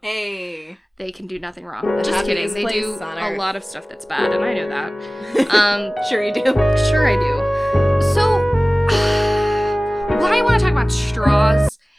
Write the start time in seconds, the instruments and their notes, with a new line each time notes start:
1.83 grand piano G#3 F#4 A#4
1.88 grand piano B4 C#5
4.18 grand piano G#3 F#4 A#4
4.23 grand piano B4 C#5
5.77 grand piano D#5
5.97 grand piano F#5
6.17 grand piano D#5
6.36 grand piano B4
6.55 fingered electric bass G#1, grand piano G#3 D#4 F#4 G#4 B4 C#5
6.61 flugelhorn D#5
6.98 flugelhorn B4
7.37 flugelhorn C#5
7.73 fingered electric bass F#1, grand piano G#3 D#4 F#4 G#4 B4 C#5
8.15 flugelhorn B4
8.53 fingered electric bass F#1, flugelhorn A#4
8.91 fingered electric bass G#1, grand piano G#3 D#4 F#4 A#4 B4 D#5, flugelhorn G#4
10.08 grand piano G#3 D#4 F#4 A#4 B4 D#5, muted fingered electric bass stroke
10.49 fingered electric bass A#1
11.22 grand piano C#3, flugelhorn D5
11.26 fingered electric bass C#2, grand piano G#3 E4 B4 D#5, flugelhorn D#5